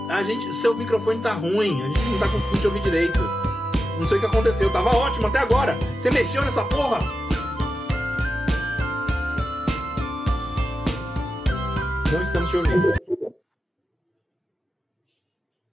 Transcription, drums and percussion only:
1.96 kick medium
1.96 floor tom medium
1.96 crash medium
2.25 floor tom medium
2.54 kick medium
2.54 snare medium
2.54 floor tom medium
2.85 floor tom medium
3.15 kick medium
3.15 floor tom medium
3.45 floor tom medium
3.74 kick medium
3.74 snare medium
3.74 floor tom medium
4.04 floor tom medium
4.33 kick medium
4.33 floor tom medium
4.63 floor tom medium
4.92 kick medium
4.92 snare medium
4.92 floor tom medium
5.21 floor tom medium
5.51 kick medium
5.51 floor tom medium
5.81 floor tom medium
6.11 kick medium
6.11 snare loud
6.11 floor tom medium
6.42 floor tom medium
6.71 kick medium
6.71 floor tom medium
7.01 floor tom medium
7.31 kick medium
7.31 snare medium
7.31 floor tom medium
7.60 floor tom medium
7.89 kick medium
7.89 floor tom medium
8.19 floor tom medium
8.48 kick medium
8.48 snare medium
8.48 floor tom medium
8.79 floor tom medium
9.09 kick medium
9.09 floor tom medium
9.38 floor tom medium
9.68 kick medium
9.68 snare medium
9.68 floor tom medium
9.97 floor tom medium
10.26 kick medium
10.26 floor tom medium
10.57 floor tom medium
10.87 kick medium
10.87 snare medium
10.87 floor tom medium
11.16 floor tom medium
11.46 kick loud
11.46 floor tom medium
11.76 floor tom medium
12.05 kick medium
12.05 snare medium
12.05 floor tom medium
12.05 tambourine medium
12.35 floor tom medium
12.65 kick medium
12.65 floor tom medium

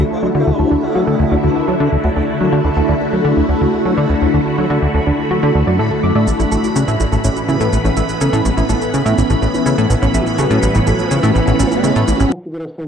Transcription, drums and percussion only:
6.27 shaker medium
6.40 shaker soft
6.52 shaker medium
6.64 low bongo soft
6.64 shaker soft
6.76 shaker medium
6.88 shaker soft
7.00 low bongo medium
7.00 shaker medium
7.12 shaker soft
7.24 shaker medium
7.36 shaker soft
7.49 low bongo soft
7.49 shaker soft
7.60 shaker soft
7.73 shaker medium
7.85 low bongo medium
7.85 shaker soft
7.97 shaker medium
8.09 shaker soft
8.21 shaker medium
8.33 low bongo soft
8.33 shaker soft
8.45 shaker medium
8.57 shaker soft
8.69 low bongo medium
8.69 shaker medium
8.82 shaker soft
8.94 shaker medium
9.06 shaker soft
9.18 low bongo soft
9.18 shaker medium
9.30 shaker soft
9.42 shaker soft
9.54 low bongo medium
9.54 shaker soft
9.66 shaker medium
9.78 shaker soft
9.90 shaker medium
10.03 low bongo soft
10.03 shaker soft
10.14 shaker medium
10.26 shaker soft
10.38 low bongo medium
10.38 shaker medium
10.51 shaker soft
10.63 shaker medium
10.75 shaker soft
10.87 low bongo soft
10.87 shaker medium
10.99 shaker soft
11.11 shaker medium
11.23 low bongo medium
11.23 shaker soft
11.35 shaker soft
11.47 shaker soft
11.59 shaker medium
11.72 low bongo soft
11.72 shaker soft
11.84 shaker medium
11.96 shaker soft
12.08 low bongo medium
12.08 shaker medium
12.20 shaker soft

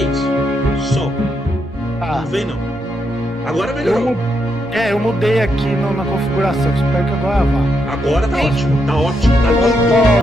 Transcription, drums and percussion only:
0.64 taiko medium
0.91 taiko mid medium
1.19 taiko high medium
1.46 taiko low medium
1.74 taiko soft
2.54 taiko soft
5.47 taiko medium
6.27 taiko soft
7.34 taiko medium
8.15 taiko medium
8.42 taiko mid medium
8.69 taiko mid medium
8.96 taiko low medium
9.23 taiko loud
9.23 tam-tam medium
10.04 taiko medium

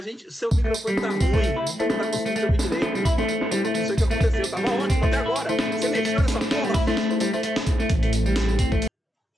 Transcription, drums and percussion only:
0.51 kick loud
0.51 closed hi-hat medium
0.51 tambourine soft
0.64 closed hi-hat soft
0.74 closed hi-hat medium
0.74 tambourine medium
0.87 tambourine soft
0.97 snare loud
0.97 closed hi-hat medium
0.97 tambourine soft
1.10 tambourine soft
1.20 kick medium
1.20 closed hi-hat medium
1.20 tambourine medium
1.33 kick medium
1.33 tambourine soft
1.44 closed hi-hat medium
1.44 tambourine soft
1.67 closed hi-hat medium
1.67 tambourine medium
1.80 tambourine soft
1.90 snare loud
1.90 closed hi-hat medium
1.90 tambourine soft
2.03 tambourine soft
2.13 closed hi-hat medium
2.13 tambourine medium
2.26 tambourine soft
2.36 closed hi-hat medium
2.36 tambourine soft
2.49 kick medium
2.59 snare soft
2.59 closed hi-hat medium
2.59 tambourine medium
2.72 snare soft
2.72 tambourine soft
2.82 snare loud
2.82 closed hi-hat medium
2.82 tambourine soft
2.95 tambourine soft
3.05 kick medium
3.05 open hi-hat medium
3.05 tambourine medium
3.18 snare soft
3.18 tambourine soft
3.28 closed hi-hat medium
3.28 tambourine soft
3.41 snare soft
3.51 closed hi-hat medium
3.51 tambourine medium
3.65 tambourine soft
3.74 closed hi-hat medium
3.74 tambourine soft
3.88 tambourine soft
3.97 kick medium
3.97 closed hi-hat medium
3.97 tambourine medium
4.11 tambourine soft
4.21 kick loud
4.21 closed hi-hat medium
4.21 tambourine soft
4.34 closed hi-hat soft
4.44 closed hi-hat medium
4.44 tambourine medium
4.57 tambourine soft
4.67 snare loud
4.67 closed hi-hat medium
4.67 tambourine soft
4.80 tambourine soft
4.90 kick medium
4.90 closed hi-hat medium
4.90 tambourine medium
5.03 kick medium
5.03 tambourine soft
5.13 closed hi-hat medium
5.13 tambourine soft
5.36 closed hi-hat medium
5.36 tambourine medium
5.49 tambourine soft
5.59 snare loud
5.59 closed hi-hat medium
5.59 tambourine soft
5.72 tambourine soft
5.82 closed hi-hat medium
5.82 tambourine medium
5.95 tambourine soft
6.05 closed hi-hat medium
6.05 tambourine soft
6.18 kick medium
6.18 tambourine soft
6.28 snare soft
6.28 closed hi-hat medium
6.28 tambourine medium
6.41 snare soft
6.41 tambourine soft
6.51 snare loud
6.51 closed hi-hat medium
6.51 tambourine soft
6.64 tambourine soft
6.74 kick medium
6.74 open hi-hat medium
6.74 tambourine medium
6.87 snare soft
6.87 tambourine soft
6.97 snare loud
6.97 closed hi-hat medium
6.97 tambourine soft
7.11 tambourine soft
7.20 closed hi-hat medium
7.20 tambourine medium
7.33 tambourine soft
7.43 closed hi-hat medium
7.43 tambourine soft
7.56 snare loud
7.56 tambourine soft
7.66 kick medium
7.66 closed hi-hat medium
7.66 tambourine medium
7.80 tambourine soft
7.90 kick loud
7.90 closed hi-hat medium
7.90 tambourine soft
8.03 closed hi-hat soft
8.13 closed hi-hat medium
8.13 tambourine medium
8.26 tambourine soft
8.36 snare loud
8.36 closed hi-hat medium
8.36 tambourine soft
8.49 tambourine soft
8.59 kick medium
8.59 closed hi-hat medium
8.59 tambourine medium
8.72 kick medium
8.72 tambourine soft
8.82 closed hi-hat medium
8.82 tambourine soft

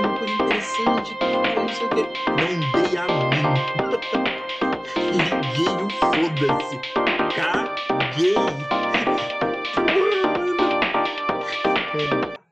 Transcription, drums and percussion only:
0.04 kick loud
0.04 closed hi-hat soft
0.16 closed hi-hat soft
0.27 open hi-hat loud
0.40 closed hi-hat soft
0.51 kick loud
0.51 snare loud
0.51 closed hi-hat soft
0.63 closed hi-hat soft
0.74 open hi-hat loud
0.86 closed hi-hat soft
0.98 kick loud
0.98 closed hi-hat soft
1.10 closed hi-hat soft
1.21 open hi-hat loud
1.33 closed hi-hat soft
1.44 kick loud
1.44 snare loud
1.44 closed hi-hat soft
1.57 closed hi-hat soft
1.68 open hi-hat loud
1.80 closed hi-hat soft
1.91 kick loud
1.91 closed hi-hat soft
2.04 closed hi-hat soft
2.15 open hi-hat loud
2.27 closed hi-hat medium
2.38 kick loud
2.38 snare loud
2.38 closed hi-hat medium
2.51 closed hi-hat soft
2.62 open hi-hat loud
2.74 closed hi-hat soft
2.85 kick loud
2.85 closed hi-hat medium
2.97 closed hi-hat soft
3.09 open hi-hat loud
3.21 closed hi-hat medium
3.32 kick loud
3.32 snare loud
3.32 closed hi-hat medium
3.44 closed hi-hat soft
3.56 open hi-hat loud
3.68 closed hi-hat medium
3.79 kick loud
3.79 closed hi-hat medium
3.91 closed hi-hat soft
4.02 open hi-hat loud
4.15 closed hi-hat medium
4.26 kick loud
4.26 snare loud
4.26 closed hi-hat medium
4.38 closed hi-hat soft
4.49 open hi-hat medium
4.61 closed hi-hat medium
4.73 kick loud
4.73 closed hi-hat medium
4.85 closed hi-hat soft
4.96 open hi-hat loud
5.08 closed hi-hat medium
5.19 kick medium
5.19 snare loud
5.19 closed hi-hat medium
5.32 closed hi-hat soft
5.43 open hi-hat loud
5.55 closed hi-hat medium
5.66 kick loud
5.66 closed hi-hat medium
5.78 closed hi-hat soft
5.90 open hi-hat loud
6.02 closed hi-hat medium
6.13 kick loud
6.13 snare loud
6.13 closed hi-hat medium
6.25 closed hi-hat soft
6.37 open hi-hat loud
6.49 closed hi-hat medium
6.60 closed hi-hat medium
6.72 closed hi-hat soft
6.83 open hi-hat loud
6.96 closed hi-hat medium
7.07 snare loud
7.07 closed hi-hat medium
7.19 closed hi-hat soft
7.30 open hi-hat loud
7.43 closed hi-hat medium
7.54 kick loud
7.54 closed hi-hat medium
7.66 closed hi-hat soft
7.77 open hi-hat loud
7.89 closed hi-hat medium
8.00 kick loud
8.00 snare loud
8.00 closed hi-hat medium
8.13 closed hi-hat soft
8.24 open hi-hat loud
8.36 closed hi-hat medium
8.48 kick loud
8.48 closed hi-hat medium
8.60 closed hi-hat soft
8.71 open hi-hat loud
8.83 closed hi-hat medium
8.94 kick loud
8.94 snare loud
8.94 closed hi-hat medium
9.07 closed hi-hat soft
9.18 open hi-hat loud
9.30 closed hi-hat medium
9.41 kick loud
9.41 closed hi-hat medium
9.54 closed hi-hat soft
9.65 open hi-hat loud
9.77 closed hi-hat medium
9.88 kick loud
9.88 snare loud
9.88 closed hi-hat medium
10.00 closed hi-hat soft
10.12 open hi-hat loud
10.24 closed hi-hat medium
10.35 kick loud
10.35 closed hi-hat medium
10.47 closed hi-hat soft
10.59 open hi-hat loud
10.71 closed hi-hat medium
10.82 kick loud
10.82 snare loud
10.82 closed hi-hat medium
10.94 closed hi-hat soft
11.05 open hi-hat loud
11.18 closed hi-hat medium
11.29 kick loud
11.29 closed hi-hat soft
11.41 closed hi-hat soft
11.52 open hi-hat loud
11.65 closed hi-hat soft
11.76 kick loud
11.76 snare loud
11.76 closed hi-hat soft
11.88 closed hi-hat soft
11.99 open hi-hat loud
12.12 closed hi-hat soft
12.23 kick loud
12.23 closed hi-hat medium

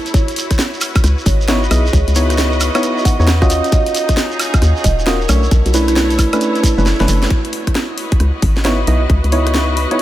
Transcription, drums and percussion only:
0.06 closed hi-hat soft
0.06 shekere soft
0.14 kick loud
0.14 closed hi-hat medium
0.14 shekere medium
0.28 closed hi-hat medium
0.28 shekere soft
0.36 open hi-hat loud
0.36 shekere medium
0.51 kick medium
0.51 cross-stick medium
0.51 closed hi-hat medium
0.51 shekere soft
0.59 snare loud
0.59 shekere medium
0.74 shekere soft
0.81 open hi-hat loud
0.81 high woodblock medium
0.81 shekere medium
0.95 kick loud
0.95 closed hi-hat medium
0.95 high woodblock medium
0.95 shekere soft
1.04 cross-stick medium
1.04 closed hi-hat medium
1.04 shekere medium
1.18 shekere soft
1.26 kick loud
1.26 open hi-hat loud
1.26 shekere medium
1.41 shekere soft
1.48 snare loud
1.48 shekere medium
1.63 shekere soft
1.71 open hi-hat loud
1.71 high woodblock medium
1.71 shekere medium
1.86 shekere soft
1.93 kick loud
1.93 closed hi-hat medium
1.93 shekere medium
2.08 closed hi-hat medium
2.08 shekere soft
2.15 open hi-hat loud
2.15 shekere medium
2.30 cross-stick medium
2.30 closed hi-hat medium
2.30 shekere soft
2.38 snare loud
2.38 shekere medium
2.52 shekere soft
2.61 open hi-hat loud
2.61 high woodblock medium
2.61 shekere medium
2.75 closed hi-hat medium
2.75 high woodblock medium
2.75 shekere soft
2.83 closed hi-hat medium
2.83 shekere medium
2.98 shekere soft
3.05 kick loud
3.05 open hi-hat loud
3.05 shekere medium
3.21 shekere soft
3.27 snare loud
3.27 shekere soft
3.42 kick loud
3.42 cross-stick medium
3.42 shekere soft
3.50 cross-stick soft
3.50 open hi-hat loud
3.50 shekere medium
3.64 closed hi-hat soft
3.64 shekere soft
3.72 kick loud
3.72 closed hi-hat medium
3.72 shekere medium
3.86 closed hi-hat medium
3.86 shekere soft
3.95 open hi-hat loud
3.95 shekere medium
4.09 kick medium
4.09 cross-stick medium
4.09 closed hi-hat medium
4.09 shekere soft
4.17 snare loud
4.17 shekere medium
4.31 shekere soft
4.39 open hi-hat loud
4.39 high woodblock medium
4.39 shekere medium
4.54 kick loud
4.54 closed hi-hat medium
4.54 high woodblock medium
4.54 shekere soft
4.62 cross-stick medium
4.62 closed hi-hat medium
4.62 shekere medium
4.76 shekere soft
4.84 kick loud
4.84 open hi-hat loud
4.84 shekere medium
4.99 shekere soft
5.07 snare loud
5.07 shekere medium
5.21 shekere soft
5.29 open hi-hat loud
5.29 high woodblock medium
5.29 shekere medium
5.43 shekere soft
5.51 kick loud
5.51 closed hi-hat medium
5.51 shekere medium
5.66 closed hi-hat medium
5.66 shekere soft
5.74 open hi-hat loud
5.74 shekere loud
5.88 cross-stick medium
5.88 closed hi-hat medium
5.88 shekere soft
5.96 snare loud
5.96 shekere medium
6.10 open hi-hat medium
6.10 shekere soft
6.19 kick medium
6.19 open hi-hat loud
6.19 high woodblock medium
6.19 shekere medium
6.33 closed hi-hat medium
6.33 high woodblock medium
6.33 shekere soft
6.41 closed hi-hat medium
6.41 shekere soft
6.55 closed hi-hat soft
6.55 shekere soft
6.63 kick loud
6.63 open hi-hat loud
6.63 shekere medium
6.78 shekere soft
6.86 snare medium
6.86 shekere soft
7.00 snare medium
7.00 shekere soft
7.08 open hi-hat loud
7.08 shekere medium
7.22 snare medium
7.22 closed hi-hat soft
7.22 shekere soft
7.30 kick loud
7.30 closed hi-hat medium
7.45 closed hi-hat medium
7.53 open hi-hat loud
7.67 kick medium
7.67 cross-stick medium
7.67 closed hi-hat medium
7.75 snare loud
7.98 open hi-hat medium
8.12 kick loud
8.12 closed hi-hat medium
8.20 cross-stick medium
8.20 closed hi-hat medium
8.42 kick loud
8.42 open hi-hat loud
8.57 snare medium
8.65 snare loud
8.87 open hi-hat medium
9.10 kick loud
9.10 closed hi-hat medium
9.24 closed hi-hat soft
9.32 open hi-hat loud
9.47 cross-stick medium
9.47 closed hi-hat medium
9.54 snare loud
9.77 open hi-hat medium
9.91 closed hi-hat medium

